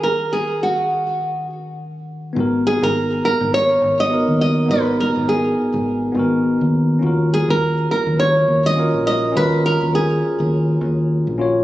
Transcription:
X:1
M:4/4
L:1/16
Q:"Swing 16ths" 1/4=103
K:G#dor
V:1 name="Nylon-string guitar"
A2 G2 F6 z6 | z2 G A3 A2 c3 d3 d2 | B2 A2 G8- G2 z2 | z2 G A3 A2 c3 d3 d2 |
B2 A2 G8- G2 z2 |]
V:2 name="Tine electric piano"
[D,CFAe]16 | [B,DFA]12 [B,DFA]2 z2 | [B,DFA]8- [B,DFA]2 [B,DFA]6 | [CEFA]12 [CEFA]2 z2 |
[CEFA]8- [CEFA]2 z4 [CEFc]2 |]
V:3 name="Fingered electric bass" clef=bass
z16 | G,,,3 G,,,3 z G,,,3 G,,,3 D,,3 | G,,,3 G,,,3 z G,,,3 G,,,3 D,,3 | D,,3 D,,3 z D,,3 D,,3 A,,,3 |
D,,3 D,,3 z D,,3 D,,3 A,,,3 |]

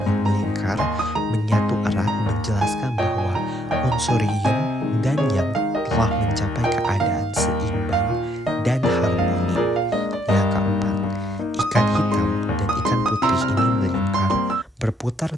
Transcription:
X:1
M:2/4
L:1/16
Q:"Swing 16ths" 1/4=82
K:Ab
V:1 name="Grand piano"
[cea] b3 [eac'] e' b2 | [eac']3 b3 a2 | [deg] a b2 [deg] b a g | [cea]4 [Ad] e f [GBe]- |
[GBe] f3 [Beg] b f2 | [Beg]3 f3 e2 | [AB=d] e f2 [ABd] f e d | [GBe]4 z3 e' |
[eac'] e' c'3 e' c' e' | [bc'=e'] f' e'3 c' c' e' |]
V:2 name="Grand piano" clef=bass
[A,,C]2 [E,A,E]2 E,,2 [E,A,E]2 | [A,,C]2 [E,A,E]2 E,,2 [E,A,E]2 | B,,2 [E,G,E]2 E,,2 [E,G,E]2 | C,2 [E,A,E]2 C,2 [E,A,E]2 |
[E,,G,]2 [E,B,E]2 B,,2 [E,B,E]2 | [E,,G,]2 [E,B,E]2 B,,2 [E,B,E]2 | F,,2 [A,B,=D]2 B,,2 [A,B,D]2 | G,,2 [B,E]2 G,,2 [B,E]2 |
[A,,C]2 [A,CE]2 E,,2 [A,CE]2 | [C,=E]2 [G,B,C]2 G,,2 [G,B,C]2 |]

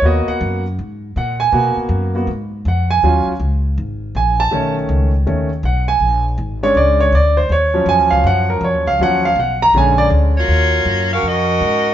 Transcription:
X:1
M:4/4
L:1/8
Q:"Swing" 1/4=161
K:Ebm
V:1 name="Grand piano"
e g2 z3 g a- | a z4 z g a- | a z4 z a =a- | =a z4 z ^f _a- |
a z2 ^c =d c d =c | d2 a f g B d f | g f g b a =d z2 | z8 |]
V:2 name="Grand piano"
[B,CG]3 z4 z | [B,CG]3 [B,CG] z4 | [G,DF] z6 z | [^D,=A,_D]3 z [^D,A,_D] z3 |
z3 [A,^C=D]3 z2 | z [F,G,D]6- [F,G,D] | [F,G,D] z3 [=D,A,^C]3 z | z8 |]
V:3 name="Saxophone section"
z8 | z8 | z8 | z8 |
z8 | z8 | z6 z [B,FG^c]- | [B,FG^c]3 [DGBf] [DGBe]4 |]
V:4 name="Upright bass" clef=bass
E,, z G,,2 A,,2 B,,2 | C, z G,,2 A,,2 F,,2 | E,, z D,,2 A,,,2 B,,,2 | =B,,,2 D,,2 ^D,,2 B,,,2 |
B,,,2 A,,,2 ^C,,2 =D,,2 | E,,2 (3F,, E,, D,, G,,2 (3F,, E,, D,, | E,,2 C,,2 B,,,2 =D,,2 | E,,2 G,,2 F,,2 A,,2 |]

